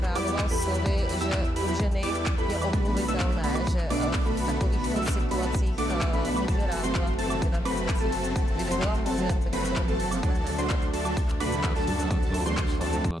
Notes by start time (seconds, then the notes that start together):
Already playing: E2 E3 G3 B3
0.03 clap, closed hi-hat, shaker
0.15 E2 G3 B3 E4 G4 B4 D5 D6, open hi-hat, ride, high woodblock
0.27 closed hi-hat, shaker
0.39 kick, clap, closed hi-hat, ride, shaker
0.50 E2 G3 B3 E4 G4 A4 B4 B5, closed hi-hat, shaker
0.62 open hi-hat, ride
0.74 closed hi-hat, shaker
0.85 E2 G3 A3 B3 E4 G4 B4 B5, kick, closed hi-hat, ride, shaker
0.97 closed hi-hat, shaker
1.09 open hi-hat, ride
1.21 E2 G3 B3 E4 G4 E5 E6, closed hi-hat, shaker
1.32 kick, clap, closed hi-hat, ride, shaker
1.44 closed hi-hat, shaker
1.56 E2 E4 G4 B4 B5, open hi-hat, ride
1.67 G3 B3 E4 G4, closed hi-hat, shaker
1.79 kick, closed hi-hat, ride, shaker
1.91 closed hi-hat, shaker
2.02 E2 G3 B3 E4 G4 B4 D5 D6, open hi-hat, ride
2.14 clap, closed hi-hat, shaker
2.26 kick, clap, closed hi-hat, ride, shaker
2.37 E2 G3 B3 E4 G4 A4 B4 B5, closed hi-hat, shaker
2.50 open hi-hat, ride
2.62 closed hi-hat, high woodblock, shaker
2.72 B1 B2 D3 A3 B3 D4 F#4 B4 B5, kick, closed hi-hat, ride, shaker
2.85 closed hi-hat, shaker
2.97 open hi-hat, ride
3.07 B1 B2 A3 B3 D4 F#4 E5 E6, closed hi-hat, shaker
3.20 kick, clap, closed hi-hat, ride, shaker
3.32 closed hi-hat, shaker
3.43 B1 A3 B3 D4 F#4 B4 B5, open hi-hat, ride
3.55 B2 A3 B3 D4 F#4, closed hi-hat, high woodblock, shaker
3.67 kick, closed hi-hat, ride, shaker
3.78 clap, closed hi-hat, shaker
3.90 B1 B2 A3 B3 D4 F#4 B4 D5 D6, open hi-hat, ride, high woodblock
4.02 closed hi-hat, shaker
4.14 kick, clap, closed hi-hat, ride, shaker
4.25 B1 B2 A3 B3 D4 F#4 A4 B4 B5, closed hi-hat, shaker
4.37 open hi-hat, ride
4.49 closed hi-hat, shaker
4.60 B1 B2 A3 B3 D4 F#4 B4 B5, kick, closed hi-hat, ride, shaker
4.72 closed hi-hat, shaker
4.84 open hi-hat, ride
4.95 B1 B2 A3 B3 D4 F#4 E5 E6, closed hi-hat, shaker
5.07 kick, clap, closed hi-hat, ride, shaker
5.19 closed hi-hat, shaker
5.31 B1 A3 B3 D4 F#4 B4 B5, open hi-hat, ride
5.42 B2 A3 B3 D4 F#4, closed hi-hat, shaker
5.54 kick, closed hi-hat, ride, shaker
5.66 closed hi-hat, shaker
5.77 B1 B2 A3 B3 D4 F#4 A4 D5 D6, open hi-hat, ride
5.89 B2 A3 B3 D4 F#4, clap, closed hi-hat, shaker
6.01 kick, clap, closed hi-hat, ride, shaker
6.12 B1 B2 A3 B3 D4 F#4 B4 B5, closed hi-hat, shaker
6.25 open hi-hat, ride
6.36 closed hi-hat, high woodblock, shaker
6.47 F#1 F#3 A3 C4 F#4 A4 A5, kick, closed hi-hat, ride, shaker
6.60 closed hi-hat, shaker
6.72 open hi-hat, ride
6.83 F#1 F#3 A3 C4 F#4 C5 C6, closed hi-hat, shaker
6.95 kick, clap, closed hi-hat, ride, shaker
7.07 closed hi-hat, shaker
7.18 F#1 C4 F#4 A4 A5, open hi-hat, ride
7.30 F#3 A3 C4 F#4, closed hi-hat, high woodblock, shaker
7.42 kick, closed hi-hat, ride, shaker
7.53 clap, closed hi-hat, shaker
7.65 F#1 F#3 A3 C4 F#4 B4 B5, open hi-hat, ride, high woodblock
7.77 closed hi-hat, shaker
7.89 kick, clap, closed hi-hat, ride, shaker
8.00 F#1 F#3 A3 C4 F#4 A4 A5, closed hi-hat, shaker
8.12 open hi-hat, ride
8.24 closed hi-hat, shaker
8.35 F#1 F#3 A3 C4 F#4 A4 A5, kick, closed hi-hat, ride, shaker
8.48 closed hi-hat, shaker
8.59 open hi-hat, ride
8.70 F#1 F#3 A3 C4 F#4 C5 C6, closed hi-hat, shaker
8.82 kick, clap, closed hi-hat, ride, shaker
8.94 closed hi-hat, shaker
9.06 F#1 C4 F#4 A4 A5, open hi-hat, ride
9.17 F#3 A3 C4 F#4, closed hi-hat, shaker
9.29 kick, closed hi-hat, ride, shaker
9.41 closed hi-hat, shaker
9.52 F#1 F#3 A3 C4 F#4 B4 B5, open hi-hat, ride
9.64 clap, closed hi-hat, shaker
9.76 kick, clap, closed hi-hat, ride, shaker
9.87 F#1 F#3 A3 C4 F#4 A4 A5, closed hi-hat, shaker
10.00 open hi-hat, ride
10.11 closed hi-hat, high woodblock, shaker
10.22 D2 F#3 A3 D4 F#4 A4 A5, kick, closed hi-hat, ride, shaker
10.35 closed hi-hat, shaker
10.47 open hi-hat, ride
10.58 D2 F#3 A3 D4 F#4 C5 C6, closed hi-hat, shaker
10.70 kick, clap, closed hi-hat, ride, shaker
10.82 closed hi-hat, shaker
10.93 D2 D4 F#4 A4 A5, open hi-hat, ride
11.04 F#3 A3 D4 F#4, closed hi-hat, high woodblock, shaker
11.17 kick, closed hi-hat, ride, shaker
11.28 clap, closed hi-hat, shaker
11.40 D2 F#3 A3 D4 F#4 B4 B5, open hi-hat, ride, high woodblock
11.52 closed hi-hat, shaker
11.64 kick, clap, closed hi-hat, ride, shaker
11.75 D2 F#3 A3 D4 F#4 A4 A5, closed hi-hat, shaker
11.87 open hi-hat, ride
11.99 closed hi-hat, shaker
12.10 D2 F#3 A3 C4 D4 F#4 A4 A5, kick, closed hi-hat, ride, shaker
12.22 closed hi-hat, shaker
12.34 open hi-hat, ride
12.45 D2 F#3 A3 D4 F#4 C5 C6, closed hi-hat, shaker
12.57 kick, clap, closed hi-hat, ride, shaker
12.69 closed hi-hat, shaker
12.81 D2 D4 F#4 A4 A5, open hi-hat, ride
12.92 F#3 A3 D4 F#4, closed hi-hat, shaker
13.04 kick, closed hi-hat, ride, shaker